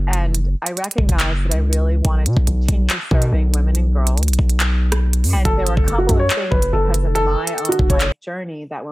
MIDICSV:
0, 0, Header, 1, 4, 480
1, 0, Start_track
1, 0, Key_signature, 3, "minor"
1, 0, Tempo, 425532
1, 389, Time_signature, 4, 2, 24, 8
1, 9162, End_track
2, 0, Start_track
2, 0, Title_t, "Upright piano"
2, 0, Program_c, 0, 0
2, 6148, Note_on_c, 0, 69, 105
2, 6713, Note_off_c, 0, 69, 0
2, 6748, Note_on_c, 0, 66, 81
2, 6958, Note_off_c, 0, 66, 0
2, 6987, Note_on_c, 0, 73, 86
2, 7326, Note_off_c, 0, 73, 0
2, 7343, Note_on_c, 0, 71, 82
2, 7555, Note_off_c, 0, 71, 0
2, 7592, Note_on_c, 0, 69, 79
2, 8042, Note_off_c, 0, 69, 0
2, 8066, Note_on_c, 0, 69, 113
2, 8631, Note_off_c, 0, 69, 0
2, 8672, Note_on_c, 0, 66, 81
2, 8880, Note_off_c, 0, 66, 0
2, 8911, Note_on_c, 0, 73, 81
2, 9162, Note_off_c, 0, 73, 0
2, 9162, End_track
3, 0, Start_track
3, 0, Title_t, "808-style bass"
3, 0, Program_c, 1, 38
3, 0, Note_on_c, 1, 30, 101
3, 268, Note_on_c, 1, 29, 98
3, 285, Note_off_c, 1, 30, 0
3, 448, Note_on_c, 1, 30, 97
3, 465, Note_off_c, 1, 29, 0
3, 620, Note_off_c, 1, 30, 0
3, 1108, Note_on_c, 1, 30, 102
3, 1221, Note_off_c, 1, 30, 0
3, 1228, Note_on_c, 1, 30, 106
3, 1709, Note_on_c, 1, 37, 95
3, 1726, Note_off_c, 1, 30, 0
3, 2279, Note_off_c, 1, 37, 0
3, 2309, Note_on_c, 1, 35, 102
3, 2549, Note_on_c, 1, 47, 99
3, 2566, Note_off_c, 1, 35, 0
3, 2663, Note_off_c, 1, 47, 0
3, 2669, Note_on_c, 1, 35, 102
3, 2782, Note_off_c, 1, 35, 0
3, 2788, Note_on_c, 1, 35, 99
3, 3019, Note_off_c, 1, 35, 0
3, 3028, Note_on_c, 1, 35, 98
3, 3259, Note_off_c, 1, 35, 0
3, 3510, Note_on_c, 1, 47, 107
3, 3740, Note_off_c, 1, 47, 0
3, 3750, Note_on_c, 1, 35, 106
3, 4708, Note_on_c, 1, 38, 96
3, 4725, Note_off_c, 1, 35, 0
3, 4829, Note_on_c, 1, 35, 102
3, 4846, Note_off_c, 1, 38, 0
3, 4943, Note_off_c, 1, 35, 0
3, 4949, Note_on_c, 1, 35, 101
3, 5909, Note_on_c, 1, 42, 99
3, 5926, Note_off_c, 1, 35, 0
3, 6029, Note_on_c, 1, 35, 100
3, 6046, Note_off_c, 1, 42, 0
3, 6143, Note_off_c, 1, 35, 0
3, 6150, Note_on_c, 1, 30, 102
3, 6389, Note_on_c, 1, 33, 98
3, 6406, Note_off_c, 1, 30, 0
3, 6503, Note_off_c, 1, 33, 0
3, 6510, Note_on_c, 1, 30, 104
3, 6622, Note_off_c, 1, 30, 0
3, 6629, Note_on_c, 1, 30, 105
3, 6859, Note_off_c, 1, 30, 0
3, 6870, Note_on_c, 1, 42, 99
3, 7100, Note_off_c, 1, 42, 0
3, 7351, Note_on_c, 1, 30, 108
3, 7581, Note_off_c, 1, 30, 0
3, 7590, Note_on_c, 1, 30, 106
3, 7949, Note_on_c, 1, 29, 99
3, 7966, Note_off_c, 1, 30, 0
3, 8129, Note_on_c, 1, 30, 96
3, 8146, Note_off_c, 1, 29, 0
3, 8300, Note_off_c, 1, 30, 0
3, 8789, Note_on_c, 1, 30, 100
3, 8902, Note_off_c, 1, 30, 0
3, 8909, Note_on_c, 1, 30, 108
3, 9162, Note_off_c, 1, 30, 0
3, 9162, End_track
4, 0, Start_track
4, 0, Title_t, "Drums"
4, 149, Note_on_c, 9, 42, 72
4, 262, Note_off_c, 9, 42, 0
4, 389, Note_on_c, 9, 42, 72
4, 502, Note_off_c, 9, 42, 0
4, 749, Note_on_c, 9, 42, 88
4, 862, Note_off_c, 9, 42, 0
4, 869, Note_on_c, 9, 42, 46
4, 949, Note_off_c, 9, 42, 0
4, 949, Note_on_c, 9, 42, 60
4, 1028, Note_off_c, 9, 42, 0
4, 1028, Note_on_c, 9, 42, 73
4, 1109, Note_on_c, 9, 36, 93
4, 1141, Note_off_c, 9, 42, 0
4, 1221, Note_off_c, 9, 36, 0
4, 1228, Note_on_c, 9, 36, 95
4, 1229, Note_on_c, 9, 42, 71
4, 1341, Note_off_c, 9, 36, 0
4, 1342, Note_off_c, 9, 42, 0
4, 1349, Note_on_c, 9, 39, 115
4, 1349, Note_on_c, 9, 42, 81
4, 1462, Note_off_c, 9, 39, 0
4, 1462, Note_off_c, 9, 42, 0
4, 1709, Note_on_c, 9, 42, 73
4, 1822, Note_off_c, 9, 42, 0
4, 1949, Note_on_c, 9, 42, 79
4, 2062, Note_off_c, 9, 42, 0
4, 2308, Note_on_c, 9, 42, 70
4, 2309, Note_on_c, 9, 36, 103
4, 2421, Note_off_c, 9, 36, 0
4, 2421, Note_off_c, 9, 42, 0
4, 2549, Note_on_c, 9, 42, 75
4, 2662, Note_off_c, 9, 42, 0
4, 2669, Note_on_c, 9, 36, 90
4, 2782, Note_off_c, 9, 36, 0
4, 2789, Note_on_c, 9, 42, 84
4, 2901, Note_off_c, 9, 42, 0
4, 3028, Note_on_c, 9, 36, 95
4, 3028, Note_on_c, 9, 42, 88
4, 3141, Note_off_c, 9, 36, 0
4, 3141, Note_off_c, 9, 42, 0
4, 3268, Note_on_c, 9, 39, 113
4, 3268, Note_on_c, 9, 42, 80
4, 3381, Note_off_c, 9, 39, 0
4, 3381, Note_off_c, 9, 42, 0
4, 3510, Note_on_c, 9, 36, 104
4, 3623, Note_off_c, 9, 36, 0
4, 3629, Note_on_c, 9, 42, 68
4, 3742, Note_off_c, 9, 42, 0
4, 3989, Note_on_c, 9, 42, 70
4, 4102, Note_off_c, 9, 42, 0
4, 4228, Note_on_c, 9, 42, 73
4, 4341, Note_off_c, 9, 42, 0
4, 4588, Note_on_c, 9, 42, 88
4, 4701, Note_off_c, 9, 42, 0
4, 4709, Note_on_c, 9, 42, 46
4, 4769, Note_off_c, 9, 42, 0
4, 4769, Note_on_c, 9, 42, 57
4, 4829, Note_off_c, 9, 42, 0
4, 4829, Note_on_c, 9, 42, 65
4, 4889, Note_off_c, 9, 42, 0
4, 4889, Note_on_c, 9, 42, 76
4, 4949, Note_on_c, 9, 36, 95
4, 5001, Note_off_c, 9, 42, 0
4, 5062, Note_off_c, 9, 36, 0
4, 5070, Note_on_c, 9, 42, 71
4, 5183, Note_off_c, 9, 42, 0
4, 5190, Note_on_c, 9, 39, 117
4, 5190, Note_on_c, 9, 42, 76
4, 5303, Note_off_c, 9, 39, 0
4, 5303, Note_off_c, 9, 42, 0
4, 5550, Note_on_c, 9, 37, 102
4, 5550, Note_on_c, 9, 42, 72
4, 5663, Note_off_c, 9, 37, 0
4, 5663, Note_off_c, 9, 42, 0
4, 5790, Note_on_c, 9, 42, 84
4, 5903, Note_off_c, 9, 42, 0
4, 5910, Note_on_c, 9, 46, 51
4, 6023, Note_off_c, 9, 46, 0
4, 6150, Note_on_c, 9, 36, 106
4, 6151, Note_on_c, 9, 42, 71
4, 6263, Note_off_c, 9, 36, 0
4, 6263, Note_off_c, 9, 42, 0
4, 6391, Note_on_c, 9, 42, 76
4, 6503, Note_off_c, 9, 42, 0
4, 6510, Note_on_c, 9, 36, 92
4, 6623, Note_off_c, 9, 36, 0
4, 6631, Note_on_c, 9, 42, 80
4, 6744, Note_off_c, 9, 42, 0
4, 6870, Note_on_c, 9, 36, 95
4, 6871, Note_on_c, 9, 42, 88
4, 6982, Note_off_c, 9, 36, 0
4, 6983, Note_off_c, 9, 42, 0
4, 7110, Note_on_c, 9, 39, 116
4, 7110, Note_on_c, 9, 42, 82
4, 7223, Note_off_c, 9, 39, 0
4, 7223, Note_off_c, 9, 42, 0
4, 7351, Note_on_c, 9, 36, 106
4, 7464, Note_off_c, 9, 36, 0
4, 7471, Note_on_c, 9, 42, 68
4, 7583, Note_off_c, 9, 42, 0
4, 7831, Note_on_c, 9, 42, 68
4, 7943, Note_off_c, 9, 42, 0
4, 8071, Note_on_c, 9, 42, 74
4, 8184, Note_off_c, 9, 42, 0
4, 8430, Note_on_c, 9, 42, 89
4, 8543, Note_off_c, 9, 42, 0
4, 8550, Note_on_c, 9, 42, 47
4, 8630, Note_off_c, 9, 42, 0
4, 8630, Note_on_c, 9, 42, 63
4, 8710, Note_off_c, 9, 42, 0
4, 8710, Note_on_c, 9, 42, 74
4, 8789, Note_on_c, 9, 36, 96
4, 8822, Note_off_c, 9, 42, 0
4, 8902, Note_off_c, 9, 36, 0
4, 8909, Note_on_c, 9, 36, 94
4, 8910, Note_on_c, 9, 42, 72
4, 9021, Note_off_c, 9, 36, 0
4, 9023, Note_off_c, 9, 42, 0
4, 9029, Note_on_c, 9, 39, 121
4, 9029, Note_on_c, 9, 42, 82
4, 9142, Note_off_c, 9, 39, 0
4, 9142, Note_off_c, 9, 42, 0
4, 9162, End_track
0, 0, End_of_file